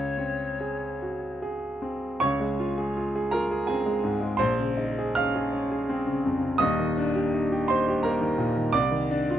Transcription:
0.00 2.17 C#2 medium
0.00 1.39 C#5 medium
0.18 0.86 C4 soft
0.61 1.27 G#4 soft
1.02 1.42 F#4 soft
1.42 2.06 G#4 medium
1.82 2.21 C4 soft
2.20 4.36 C#2 medium
2.20 3.29 C#5 medium
2.20 3.32 C#6 loud
2.40 2.70 G#3 medium
2.60 2.89 F4 medium
2.78 3.07 G#4 medium
2.97 3.26 F4 medium
3.16 3.44 G#4 medium
3.31 3.62 F4 medium
3.31 3.66 A#4 medium
3.31 3.68 A#5 medium
3.51 3.67 G#4 medium
3.67 3.97 C4 medium
3.67 4.35 G#4 medium
3.67 4.38 G#5 medium
3.86 4.14 G#3 medium
4.03 4.32 G#2 medium
4.21 4.39 G#3 medium
4.37 6.56 A#1 medium
4.37 5.13 C5 medium
4.37 5.16 C6 loud
4.59 4.90 C#3 medium
4.77 5.09 D#4 medium
4.98 5.29 G#4 medium
5.15 5.46 C#4 medium
5.15 6.56 F5 medium
5.15 6.59 F6 loud
5.36 5.64 G#4 medium
5.53 5.81 C#4 medium
5.71 5.99 G#4 medium
5.89 6.17 C4 medium
6.07 6.35 C#3 medium
6.26 6.54 F2 medium
6.42 6.61 C#3 medium
6.58 8.68 D#1 medium
6.58 8.69 D#2 medium
6.58 7.65 D#5 medium
6.58 7.68 D#6 loud
6.79 7.08 D#3 medium
6.98 7.27 D4 medium
7.16 7.44 G4 medium
7.34 7.62 D#4 medium
7.52 7.80 G4 medium
7.68 7.97 D#4 medium
7.68 8.02 C5 medium
7.68 8.03 C6 loud
7.88 8.15 G4 medium
8.03 8.32 A#3 medium
8.03 8.69 A#4 medium
8.03 8.73 A#5 medium
8.21 8.49 D#3 medium
8.38 8.66 A#2 medium
8.57 8.74 D#3 medium
8.73 9.38 C2 medium
8.73 9.38 D5 medium
8.73 9.38 D6 loud
8.91 9.22 D#3 medium
9.11 9.38 D4 medium
9.30 9.38 F4 medium

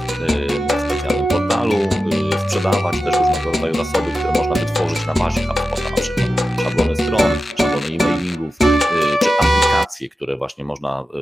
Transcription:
0.00 0.25 B1 medium
0.08 0.48 B4 medium
0.08 high bongo soft
0.08 high conga soft
0.08 maracas medium
0.29 1.24 D2 medium
0.29 high bongo soft
0.29 low bongo medium
0.29 high conga medium
0.29 short guiro medium
0.29 claves medium
0.29 maracas medium
0.49 0.69 F#4 medium
0.49 high bongo soft
0.49 high conga medium
0.49 short guiro medium
0.49 maracas soft
0.69 0.89 D4 medium
0.69 high bongo medium
0.69 high conga soft
0.69 long guiro medium
0.69 maracas medium
0.90 1.29 F#4 medium
0.90 high bongo soft
0.90 high conga soft
1.10 high bongo medium
1.10 high conga medium
1.10 short guiro medium
1.10 claves medium
1.10 maracas medium
1.30 1.87 F#2 medium
1.30 1.70 D4 medium
1.30 high conga medium
1.30 short guiro medium
1.30 maracas soft
1.50 high bongo medium
1.50 high conga soft
1.50 long guiro medium
1.50 maracas medium
1.71 2.10 A4 medium
1.71 high bongo soft
1.71 high conga soft
1.71 claves medium
1.91 2.87 G2 medium
1.91 high bongo soft
1.91 low bongo medium
1.91 high conga medium
1.91 short guiro medium
1.91 maracas medium
2.11 2.51 D5 medium
2.11 high bongo soft
2.11 high conga medium
2.11 short guiro medium
2.11 maracas soft
2.31 high bongo medium
2.31 high conga soft
2.31 long guiro medium
2.31 claves medium
2.31 maracas medium
2.52 2.72 F#4 medium
2.52 high bongo soft
2.52 high conga soft
2.52 maracas medium
2.72 2.92 G4 medium
2.72 high bongo medium
2.72 high conga medium
2.72 short guiro medium
2.72 maracas medium
2.92 3.50 D2 medium
2.92 3.32 F#4 medium
2.92 high conga soft
2.92 short guiro medium
2.92 claves medium
2.92 maracas soft
3.13 high bongo medium
3.13 high conga soft
3.13 long guiro medium
3.13 maracas medium
3.33 3.73 G4 medium
3.33 high bongo soft
3.33 high conga soft
3.33 maracas medium
3.53 4.49 D2 medium
3.53 high bongo soft
3.53 low bongo medium
3.53 high conga medium
3.53 short guiro medium
3.53 claves medium
3.53 maracas medium
3.74 3.94 F#4 medium
3.74 high bongo soft
3.74 high conga medium
3.74 short guiro medium
3.74 maracas soft
3.94 4.14 D4 medium
3.94 high bongo medium
3.94 high conga soft
3.94 long guiro medium
3.94 maracas medium
4.15 4.54 F#4 medium
4.15 high bongo soft
4.15 high conga soft
4.35 high bongo medium
4.35 high conga medium
4.35 short guiro medium
4.35 claves medium
4.35 maracas medium
4.55 5.12 A1 medium
4.55 4.95 D4 medium
4.55 high conga medium
4.55 short guiro medium
4.55 maracas soft
4.75 high bongo medium
4.75 high conga soft
4.75 long guiro medium
4.75 maracas medium
4.95 5.35 A4 medium
4.95 high bongo soft
4.95 high conga soft
4.95 claves medium
4.95 maracas medium
5.16 6.11 E1 medium
5.16 high bongo soft
5.16 low bongo medium
5.16 high conga medium
5.16 short guiro medium
5.16 maracas medium
5.36 5.76 D5 medium
5.36 high bongo soft
5.36 high conga medium
5.36 short guiro medium
5.36 maracas soft
5.56 high bongo medium
5.56 high conga soft
5.56 long guiro medium
5.56 claves medium
5.56 maracas medium
5.76 5.97 G4 medium
5.76 high bongo soft
5.76 high conga soft
5.76 maracas medium
5.97 6.17 B4 medium
5.97 high bongo medium
5.97 high conga medium
5.97 short guiro medium
5.97 maracas medium
6.17 6.74 B1 medium
6.17 6.57 G4 medium
6.17 high conga soft
6.17 short guiro medium
6.17 claves medium
6.17 maracas soft
6.38 high bongo medium
6.38 high conga soft
6.38 long guiro medium
6.38 maracas medium
6.58 6.97 B4 medium
6.58 high bongo soft
6.58 high conga soft
6.78 7.16 D2 medium
6.78 high bongo soft
6.78 low bongo medium
6.78 high conga medium
6.78 short guiro medium
6.78 claves medium
6.78 maracas medium
6.98 7.18 F#4 medium
6.98 high bongo soft
6.98 high conga medium
6.98 short guiro medium
6.98 maracas soft
7.18 7.34 D2 medium
7.18 7.32 D4 medium
7.18 7.32 F#4 medium
7.18 7.32 A4 medium
7.18 low bongo medium
7.18 high conga medium
7.18 long guiro medium
7.18 claves medium
7.18 maracas medium
7.59 7.74 D2 loud
7.59 7.72 D4 medium
7.59 7.72 F#4 medium
7.59 7.72 A4 medium
7.59 low bongo medium
7.59 high conga medium
7.59 long guiro loud
7.59 claves medium
7.59 maracas medium
7.99 8.15 D2 medium
7.99 8.13 D4 medium
7.99 8.13 F#4 medium
7.99 8.13 A4 medium
7.99 low bongo medium
7.99 high conga loud
7.99 long guiro medium
7.99 claves loud
7.99 maracas loud
8.60 8.76 D2 medium
8.60 8.74 D4 medium
8.60 8.74 F#4 medium
8.60 8.74 A4 medium
8.60 9.19 D5 loud
8.60 low bongo medium
8.60 high conga loud
8.60 long guiro medium
8.60 claves medium
8.60 maracas medium
8.81 high bongo medium
8.81 high conga soft
8.81 long guiro medium
8.81 claves medium
8.81 maracas medium
9.01 9.41 D5 medium
9.01 high conga soft
9.01 maracas soft
9.21 9.41 B4 loud
9.21 high bongo medium
9.21 high conga medium
9.21 short guiro medium
9.21 maracas soft
9.41 9.86 D2 medium
9.41 9.81 G4 medium
9.41 9.86 B4 loud
9.41 low conga medium
9.41 short guiro medium
9.41 claves medium
9.41 maracas medium
9.62 high bongo medium
9.62 high conga soft
9.62 long guiro medium
9.62 maracas medium
9.83 9.86 D4 medium
9.83 maracas soft

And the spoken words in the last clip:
y, w specjalnym portalu, y, sprzedawać też różnego rodzaju zasoby, które można wytworzyć na bazie HubSpota, na przykład szablony stron, szablony e-mailingów, czy aplikacje, które właśnie można